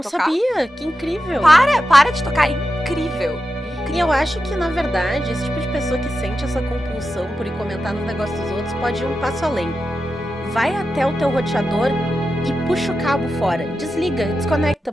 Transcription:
0, 0, Header, 1, 7, 480
1, 0, Start_track
1, 0, Tempo, 652174
1, 367, Time_signature, 5, 2, 24, 8
1, 10847, End_track
2, 0, Start_track
2, 0, Title_t, "Violin section"
2, 0, Program_c, 0, 48
2, 5170, Note_on_c, 0, 86, 32
2, 5173, Note_on_c, 0, 83, 30
2, 5655, Note_on_c, 0, 85, 32
2, 7849, Note_off_c, 0, 86, 0
2, 7849, Note_on_c, 0, 87, 32
2, 8739, Note_off_c, 0, 87, 0
2, 9700, Note_off_c, 0, 83, 0
2, 9701, Note_off_c, 0, 85, 0
2, 10847, End_track
3, 0, Start_track
3, 0, Title_t, "Ambient pad"
3, 0, Program_c, 1, 92
3, 374, Note_on_c, 1, 74, 45
3, 376, Note_on_c, 1, 78, 44
3, 380, Note_on_c, 1, 71, 44
3, 2741, Note_off_c, 1, 74, 0
3, 2742, Note_off_c, 1, 78, 0
3, 2744, Note_off_c, 1, 71, 0
3, 2776, Note_on_c, 1, 71, 47
3, 2776, Note_on_c, 1, 74, 47
3, 2778, Note_on_c, 1, 78, 45
3, 5142, Note_off_c, 1, 71, 0
3, 5142, Note_off_c, 1, 74, 0
3, 5143, Note_off_c, 1, 78, 0
3, 5154, Note_on_c, 1, 71, 47
3, 5161, Note_on_c, 1, 76, 45
3, 5161, Note_on_c, 1, 80, 44
3, 7531, Note_off_c, 1, 71, 0
3, 7548, Note_off_c, 1, 76, 0
3, 7548, Note_off_c, 1, 80, 0
3, 7555, Note_on_c, 1, 71, 46
3, 7557, Note_on_c, 1, 76, 48
3, 7557, Note_on_c, 1, 80, 47
3, 9932, Note_off_c, 1, 71, 0
3, 9932, Note_off_c, 1, 76, 0
3, 9932, Note_off_c, 1, 80, 0
3, 9969, Note_on_c, 1, 72, 52
3, 9970, Note_on_c, 1, 79, 53
3, 9974, Note_on_c, 1, 80, 53
3, 10847, Note_off_c, 1, 72, 0
3, 10847, Note_off_c, 1, 79, 0
3, 10847, Note_off_c, 1, 80, 0
3, 10847, End_track
4, 0, Start_track
4, 0, Title_t, "Celesta"
4, 0, Program_c, 2, 8
4, 508, Control_c, 2, 64, 127
4, 856, Note_on_c, 2, 85, 29
4, 2262, Note_off_c, 2, 85, 0
4, 2777, Note_on_c, 2, 80, 36
4, 2778, Note_on_c, 2, 68, 24
4, 3245, Note_on_c, 2, 78, 27
4, 3255, Note_on_c, 2, 66, 25
4, 4182, Note_off_c, 2, 80, 0
4, 4183, Note_off_c, 2, 68, 0
4, 4657, Note_off_c, 2, 78, 0
4, 4661, Note_off_c, 2, 66, 0
4, 5180, Control_c, 2, 64, 0
4, 5302, Control_c, 2, 64, 127
4, 9487, Note_on_c, 2, 76, 33
4, 9488, Note_on_c, 2, 64, 31
4, 9981, Control_c, 2, 64, 0
4, 10093, Control_c, 2, 64, 127
4, 10847, Note_off_c, 2, 64, 0
4, 10847, Note_off_c, 2, 76, 0
4, 10847, End_track
5, 0, Start_track
5, 0, Title_t, "Violin section"
5, 0, Program_c, 3, 48
5, 363, Note_on_c, 3, 74, 34
5, 2735, Note_off_c, 3, 74, 0
5, 2766, Note_on_c, 3, 74, 36
5, 5137, Note_off_c, 3, 74, 0
5, 5159, Note_on_c, 3, 68, 42
5, 7533, Note_off_c, 3, 68, 0
5, 7565, Note_on_c, 3, 68, 48
5, 9936, Note_off_c, 3, 68, 0
5, 9963, Note_on_c, 3, 68, 52
5, 10847, Note_off_c, 3, 68, 0
5, 10847, End_track
6, 0, Start_track
6, 0, Title_t, "Cello section"
6, 0, Program_c, 4, 48
6, 376, Note_on_c, 4, 47, 34
6, 2742, Note_off_c, 4, 47, 0
6, 2779, Note_on_c, 4, 47, 35
6, 5143, Note_off_c, 4, 47, 0
6, 5171, Note_on_c, 4, 40, 41
6, 7539, Note_off_c, 4, 40, 0
6, 7569, Note_on_c, 4, 40, 46
6, 9938, Note_off_c, 4, 40, 0
6, 9970, Note_on_c, 4, 41, 49
6, 10847, Note_off_c, 4, 41, 0
6, 10847, End_track
7, 0, Start_track
7, 0, Title_t, "Double bass section"
7, 0, Program_c, 5, 48
7, 368, Note_on_c, 5, 35, 32
7, 2738, Note_off_c, 5, 35, 0
7, 2767, Note_on_c, 5, 35, 37
7, 5137, Note_off_c, 5, 35, 0
7, 5168, Note_on_c, 5, 28, 38
7, 7538, Note_off_c, 5, 28, 0
7, 7566, Note_on_c, 5, 28, 48
7, 9937, Note_off_c, 5, 28, 0
7, 9962, Note_on_c, 5, 29, 50
7, 10847, Note_off_c, 5, 29, 0
7, 10847, End_track
0, 0, End_of_file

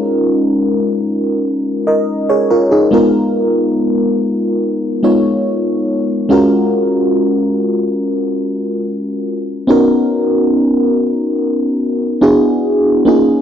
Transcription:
0, 0, Header, 1, 2, 480
1, 0, Start_track
1, 0, Tempo, 845070
1, 1661, Time_signature, 4, 2, 24, 8
1, 7621, End_track
2, 0, Start_track
2, 0, Title_t, "FM electric piano"
2, 0, Program_c, 0, 5
2, 0, Control_c, 0, 64, 127
2, 0, Note_on_c, 0, 56, 75
2, 0, Note_on_c, 0, 61, 73
2, 0, Note_on_c, 0, 63, 67
2, 0, Note_on_c, 0, 65, 67
2, 0, Note_on_c, 0, 70, 79
2, 920, Note_off_c, 0, 63, 0
2, 922, Note_off_c, 0, 65, 0
2, 924, Note_off_c, 0, 70, 0
2, 1062, Note_on_c, 0, 75, 61
2, 1066, Note_on_c, 0, 70, 55
2, 1290, Note_off_c, 0, 75, 0
2, 1292, Note_off_c, 0, 70, 0
2, 1303, Note_on_c, 0, 73, 74
2, 1307, Note_on_c, 0, 68, 63
2, 1416, Note_off_c, 0, 73, 0
2, 1418, Note_off_c, 0, 68, 0
2, 1423, Note_on_c, 0, 70, 75
2, 1426, Note_on_c, 0, 65, 66
2, 1536, Note_off_c, 0, 70, 0
2, 1538, Note_off_c, 0, 65, 0
2, 1541, Note_on_c, 0, 68, 70
2, 1544, Note_on_c, 0, 63, 55
2, 1635, Note_off_c, 0, 56, 0
2, 1637, Note_off_c, 0, 61, 0
2, 1653, Note_on_c, 0, 56, 74
2, 1654, Note_off_c, 0, 63, 0
2, 1657, Note_on_c, 0, 59, 68
2, 1661, Note_on_c, 0, 63, 67
2, 1666, Note_on_c, 0, 65, 70
2, 1669, Control_c, 0, 64, 0
2, 1670, Note_on_c, 0, 70, 83
2, 1769, Note_off_c, 0, 68, 0
2, 1776, Control_c, 0, 64, 127
2, 2834, Note_off_c, 0, 56, 0
2, 2837, Note_off_c, 0, 59, 0
2, 2839, Note_off_c, 0, 63, 0
2, 2841, Note_off_c, 0, 65, 0
2, 2843, Note_off_c, 0, 70, 0
2, 2856, Note_on_c, 0, 56, 55
2, 2859, Note_on_c, 0, 59, 50
2, 2861, Note_on_c, 0, 63, 49
2, 2864, Note_on_c, 0, 65, 51
2, 2865, Note_on_c, 0, 73, 61
2, 3566, Note_off_c, 0, 56, 0
2, 3573, Note_on_c, 0, 56, 72
2, 3575, Note_off_c, 0, 65, 0
2, 3577, Note_on_c, 0, 61, 70
2, 3580, Note_off_c, 0, 59, 0
2, 3581, Note_off_c, 0, 63, 0
2, 3582, Note_on_c, 0, 65, 72
2, 3583, Note_off_c, 0, 73, 0
2, 3586, Note_on_c, 0, 66, 70
2, 3589, Control_c, 0, 64, 0
2, 3591, Note_on_c, 0, 70, 81
2, 3705, Control_c, 0, 64, 127
2, 5474, Note_off_c, 0, 56, 0
2, 5477, Note_off_c, 0, 61, 0
2, 5479, Note_off_c, 0, 65, 0
2, 5481, Note_off_c, 0, 66, 0
2, 5483, Note_off_c, 0, 70, 0
2, 5495, Note_on_c, 0, 59, 80
2, 5499, Note_on_c, 0, 61, 71
2, 5503, Note_on_c, 0, 63, 69
2, 5507, Control_c, 0, 64, 0
2, 5507, Note_on_c, 0, 66, 71
2, 5512, Note_on_c, 0, 70, 86
2, 5615, Control_c, 0, 64, 127
2, 6915, Note_off_c, 0, 59, 0
2, 6918, Note_off_c, 0, 61, 0
2, 6919, Note_off_c, 0, 63, 0
2, 6922, Note_off_c, 0, 66, 0
2, 6924, Note_off_c, 0, 70, 0
2, 6937, Note_on_c, 0, 59, 76
2, 6940, Note_on_c, 0, 62, 73
2, 6942, Note_on_c, 0, 64, 70
2, 6944, Note_on_c, 0, 66, 72
2, 6946, Note_on_c, 0, 68, 87
2, 6949, Control_c, 0, 64, 0
2, 7044, Control_c, 0, 64, 127
2, 7413, Note_on_c, 0, 58, 79
2, 7418, Note_on_c, 0, 61, 66
2, 7419, Note_off_c, 0, 59, 0
2, 7421, Note_off_c, 0, 62, 0
2, 7422, Note_off_c, 0, 64, 0
2, 7423, Note_off_c, 0, 66, 0
2, 7423, Note_on_c, 0, 63, 67
2, 7424, Note_off_c, 0, 68, 0
2, 7427, Note_on_c, 0, 65, 69
2, 7430, Control_c, 0, 64, 0
2, 7431, Note_on_c, 0, 68, 83
2, 7539, Control_c, 0, 64, 127
2, 7621, Note_off_c, 0, 58, 0
2, 7621, Note_off_c, 0, 61, 0
2, 7621, Note_off_c, 0, 63, 0
2, 7621, Note_off_c, 0, 65, 0
2, 7621, Note_off_c, 0, 68, 0
2, 7621, End_track
0, 0, End_of_file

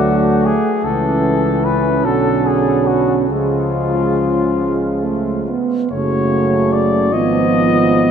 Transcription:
0, 0, Header, 1, 6, 480
1, 0, Start_track
1, 0, Key_signature, 3, "minor"
1, 0, Tempo, 796813
1, 513, Time_signature, 6, 3, 24, 8
1, 1483, Tempo, 864553
1, 3403, Tempo, 802139
1, 4712, End_track
2, 0, Start_track
2, 0, Title_t, "Cornet"
2, 0, Program_c, 0, 56
2, 0, Note_on_c, 0, 66, 73
2, 274, Note_on_c, 0, 68, 69
2, 283, Note_off_c, 0, 66, 0
2, 508, Note_on_c, 0, 69, 69
2, 517, Note_off_c, 0, 68, 0
2, 991, Note_on_c, 0, 71, 62
2, 1000, Note_off_c, 0, 69, 0
2, 1232, Note_on_c, 0, 69, 66
2, 1241, Note_off_c, 0, 71, 0
2, 1485, Note_on_c, 0, 68, 56
2, 1494, Note_off_c, 0, 69, 0
2, 1708, Note_on_c, 0, 66, 51
2, 1716, Note_off_c, 0, 68, 0
2, 1875, Note_off_c, 0, 66, 0
2, 1945, Note_on_c, 0, 65, 59
2, 3137, Note_off_c, 0, 65, 0
2, 3399, Note_on_c, 0, 73, 65
2, 3884, Note_on_c, 0, 74, 62
2, 3893, Note_off_c, 0, 73, 0
2, 4124, Note_on_c, 0, 75, 79
2, 4133, Note_off_c, 0, 74, 0
2, 4712, Note_off_c, 0, 75, 0
2, 4712, End_track
3, 0, Start_track
3, 0, Title_t, "French horn section"
3, 0, Program_c, 1, 60
3, 0, Note_on_c, 1, 57, 49
3, 413, Note_off_c, 1, 57, 0
3, 515, Note_on_c, 1, 61, 55
3, 1929, Note_off_c, 1, 61, 0
3, 1950, Note_on_c, 1, 56, 48
3, 2635, Note_off_c, 1, 56, 0
3, 2682, Note_on_c, 1, 56, 49
3, 2903, Note_off_c, 1, 56, 0
3, 2911, Note_on_c, 1, 57, 54
3, 3158, Note_off_c, 1, 57, 0
3, 3160, Note_on_c, 1, 59, 44
3, 3395, Note_off_c, 1, 59, 0
3, 3400, Note_on_c, 1, 57, 51
3, 4103, Note_off_c, 1, 57, 0
3, 4127, Note_on_c, 1, 59, 51
3, 4712, Note_off_c, 1, 59, 0
3, 4712, End_track
4, 0, Start_track
4, 0, Title_t, "Euphonium"
4, 0, Program_c, 2, 58
4, 0, Note_on_c, 2, 50, 53
4, 349, Note_off_c, 2, 50, 0
4, 518, Note_on_c, 2, 52, 53
4, 1236, Note_on_c, 2, 54, 45
4, 1245, Note_off_c, 2, 52, 0
4, 1948, Note_off_c, 2, 54, 0
4, 1951, Note_on_c, 2, 53, 43
4, 3190, Note_off_c, 2, 53, 0
4, 3401, Note_on_c, 2, 54, 50
4, 4128, Note_on_c, 2, 53, 48
4, 4137, Note_off_c, 2, 54, 0
4, 4712, Note_off_c, 2, 53, 0
4, 4712, End_track
5, 0, Start_track
5, 0, Title_t, "Trombone"
5, 0, Program_c, 3, 57
5, 0, Note_on_c, 3, 54, 54
5, 346, Note_off_c, 3, 54, 0
5, 513, Note_on_c, 3, 52, 46
5, 1228, Note_on_c, 3, 50, 46
5, 1237, Note_off_c, 3, 52, 0
5, 1940, Note_off_c, 3, 50, 0
5, 1943, Note_on_c, 3, 49, 45
5, 3186, Note_off_c, 3, 49, 0
5, 3394, Note_on_c, 3, 49, 49
5, 4127, Note_on_c, 3, 53, 47
5, 4136, Note_off_c, 3, 49, 0
5, 4712, Note_off_c, 3, 53, 0
5, 4712, End_track
6, 0, Start_track
6, 0, Title_t, "Tuba"
6, 0, Program_c, 4, 58
6, 0, Note_on_c, 4, 38, 51
6, 347, Note_off_c, 4, 38, 0
6, 510, Note_on_c, 4, 37, 49
6, 1234, Note_on_c, 4, 35, 46
6, 1243, Note_off_c, 4, 37, 0
6, 1946, Note_on_c, 4, 37, 48
6, 1954, Note_off_c, 4, 35, 0
6, 3209, Note_off_c, 4, 37, 0
6, 3399, Note_on_c, 4, 30, 52
6, 4125, Note_on_c, 4, 32, 49
6, 4134, Note_off_c, 4, 30, 0
6, 4712, Note_off_c, 4, 32, 0
6, 4712, End_track
0, 0, End_of_file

